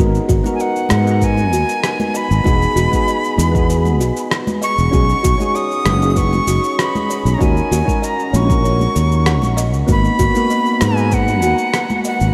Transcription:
Already playing: synth keys B3 D#4, kalimba F#4
0.00 fretless electric bass G#1, synth keys F#4 A#4
0.15 shaker
0.29 fretless electric bass G#1, kalimba F#4, kick, shaker
0.43 synth keys B3 D#4 F#4 A#4, high conga, shaker
0.54 flute G#5
0.60 kalimba D#5, flute F#5, shaker
0.76 shaker
0.89 fretless electric bass G#2, kalimba B4, cross-stick, high conga, shaker
1.04 synth keys B3 D#4, shaker
1.09 synth keys F#4 A#5
1.22 kalimba B4, flute G#5, kick, shaker
1.37 high conga, shaker
1.53 fretless electric bass D#2, kalimba F#4, shaker
1.69 shaker
1.83 kalimba B4, cross-stick, shaker
2.00 high conga, shaker
2.14 kalimba D#5, flute B5, shaker
2.31 fretless electric bass G#1, shaker
2.44 fretless electric bass E1, synth keys B3 D#4 F#4 G#4, kalimba F#4, kick, high conga, shaker
2.62 shaker
2.76 fretless electric bass E1, kalimba F#4, shaker
2.92 synth keys B3 D#4 F#4, kick, high conga, shaker
2.96 synth keys G#4
3.07 kalimba D#5, shaker
3.24 shaker
3.38 fretless electric bass E2, kalimba B4, high conga, shaker
3.52 synth keys B3 D#4, kick, shaker
3.56 synth keys F#4 G#4
3.70 kalimba B4, shaker
3.85 high conga, shaker
4.00 fretless electric bass B1, kalimba F#4, shaker
4.17 shaker
4.30 kalimba B4, cross-stick, shaker
4.47 high conga, shaker
4.62 kalimba D#5, flute C#6, shaker
4.78 fretless electric bass E1, shaker
4.91 fretless electric bass B1, synth keys C#4 D#4 F#4 G#4, kalimba F#4, kick, high conga, shaker
5.09 shaker
5.23 fretless electric bass B1, kalimba F#4, kick, shaker
5.38 synth keys C#4 D#4 F#4, high conga, shaker
5.42 synth keys G#4
5.55 kalimba C#5, flute D#6, shaker
5.71 shaker
5.86 fretless electric bass F#1, kalimba B4, cross-stick, high conga, shaker
5.97 synth keys C#4 D#4
6.02 synth keys F#4 G#4, shaker
6.10 flute D#6
6.16 kalimba B4, flute C#6, kick, shaker
6.33 high conga, shaker
6.47 fretless electric bass F#1, kalimba F#4, shaker
6.64 shaker
6.79 kalimba B4, flute B5, cross-stick, shaker
6.95 high conga, shaker
7.09 kalimba C#5, shaker
7.25 fretless electric bass B1, shaker
7.34 flute A#5
7.38 fretless electric bass D#2, synth keys C#4 D#4 F#4 A#4, kalimba F#4, kick, high conga, shaker
7.42 flute G#5
7.57 shaker
7.71 fretless electric bass D#2, kalimba F#4, shaker
7.85 synth keys C#4 D#4 F#4 A#4, kick, high conga
7.89 shaker
8.02 kalimba D#5, flute A#5, shaker
8.19 shaker
8.33 fretless electric bass A#1, kalimba C#5, flute C#6, high conga, shaker
8.45 synth keys C#4 D#4
8.50 synth keys F#4 A#4, kick, shaker
8.64 kalimba C#5, shaker
8.79 high conga, shaker
8.95 fretless electric bass D#2, kalimba A#4, shaker
9.12 shaker
9.26 kalimba F#5, cross-stick, shaker
9.42 fretless electric bass A#1, high conga, shaker
9.57 kalimba D#5, shaker
9.74 fretless electric bass C#2, shaker
9.87 fretless electric bass G#1, synth keys A#3 B3 D#4 F#4, kalimba F#4, kick, high conga, shaker
9.92 flute B5
10.05 shaker
10.19 fretless electric bass G#1, kalimba F#4, kick, shaker
10.34 synth keys A#3 B3 D#4 F#4, high conga, shaker
10.50 kalimba D#5, shaker
10.66 shaker
10.81 fretless electric bass G#2, kalimba B4, flute G#5, cross-stick, high conga, shaker
10.93 synth keys B3 D#4
10.97 synth keys F#4 A#5, shaker
11.11 kalimba B4, flute F#5, kick, shaker
11.28 high conga, shaker
11.42 fretless electric bass D#2, kalimba F#4, shaker
11.58 shaker
11.74 kalimba B4, cross-stick, shaker
11.90 high conga, shaker
12.04 kalimba D#5, flute F#5, shaker
12.20 fretless electric bass G#1, shaker

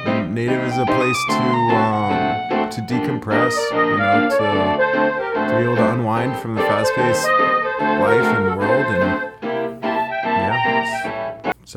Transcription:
0.05 upright bass G2, steel-string acoustic guitar C3 G3 C4 D#4 G4
0.46 upright bass D#2, steel-string acoustic guitar C3 G3 C4 D#4 G4
0.72 violin G5
0.87 upright bass C2, steel-string acoustic guitar C3 G3 C4 D#4 G4, violin C6
1.01 violin D#6
1.15 violin D6
1.27 upright bass D2, steel-string acoustic guitar D3 A3 C4 F#4 A4, violin C6
1.54 violin A#5
1.68 upright bass C2, steel-string acoustic guitar D3 A3 C4 F#4 A4, violin A5
1.94 violin F#5
2.08 upright bass A#1, steel-string acoustic guitar D3 A3 C4 F#4 A4
2.49 upright bass A1, steel-string acoustic guitar D3 A3 C4 F#4 A4
2.89 upright bass G1, steel-string acoustic guitar D3 F3 A#3 D4 G4
3.30 steel-string acoustic guitar D3 F3 A#3 D4 G4, violin A#4, accordion D#5
3.57 violin A#4, accordion D5
3.70 upright bass A#1, steel-string acoustic guitar D3 F3 A#3 D4 G4, violin A#4, accordion D#5
3.98 violin D5, accordion F5
4.11 upright bass C2, steel-string acoustic guitar D3 F3 A#3 D4 G4
4.29 violin A4, accordion C#5
4.38 violin A4, accordion D5
4.51 upright bass D2, steel-string acoustic guitar D3 A3 C4 F#4 A4
4.78 violin A4, accordion C5
4.93 steel-string acoustic guitar D3 A3 C4 F#4 A4
5.20 violin G4, accordion A#4
5.34 upright bass A1, steel-string acoustic guitar D3 A3 C4 F#4 A4, violin A4, accordion C5
5.75 steel-string acoustic guitar D3 A3 C4 F#4 A4
6.15 upright bass A1, steel-string acoustic guitar D#3 G3 C4 G4 A4
6.57 steel-string acoustic guitar D#3 G3 C4 G4 A4, violin A4, accordion D5
6.82 violin A4, accordion C5
6.96 upright bass D#2, steel-string acoustic guitar D#3 G3 C4 G4 A4
7.23 violin C5, accordion D#5
7.38 steel-string acoustic guitar D#3 G3 C4 G4 A4
7.64 violin A4, accordion C5
7.78 upright bass D2, steel-string acoustic guitar D3 A3 C4 F#4 A4, violin A4, accordion C5
8.05 violin F#4, accordion A#4
8.20 steel-string acoustic guitar D3 A3 C4 F#4 A4
8.47 violin F#4, accordion A4
8.60 upright bass A1, steel-string acoustic guitar D3 A3 C4 F#4 A4, violin A4, accordion C5
9.01 steel-string acoustic guitar D3 A3 C4 F#4 A4
9.42 upright bass C2, steel-string acoustic guitar C3 G3 A#3 E4 G4
9.83 steel-string acoustic guitar C3 G3 A#3 E4 G4, violin E5, accordion A5
10.09 violin E5, accordion G5
10.23 upright bass C2, steel-string acoustic guitar C3 G3 A#3 E4 G4, violin E5, accordion A5
10.50 violin G5, accordion A#5
10.64 upright bass A#1, steel-string acoustic guitar C3 G3 A#3 E4 G4
10.91 violin E5, accordion G5
11.04 upright bass A1, steel-string acoustic guitar E3 G3 C#4 E4 A4
11.44 steel-string acoustic guitar E3 G3 C#4 E4 A4, violin C#5, accordion F#5

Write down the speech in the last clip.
the native is a place to um to decompress. You know, to to be able to unwind from the fast-paced life and world. And yeah, it's it's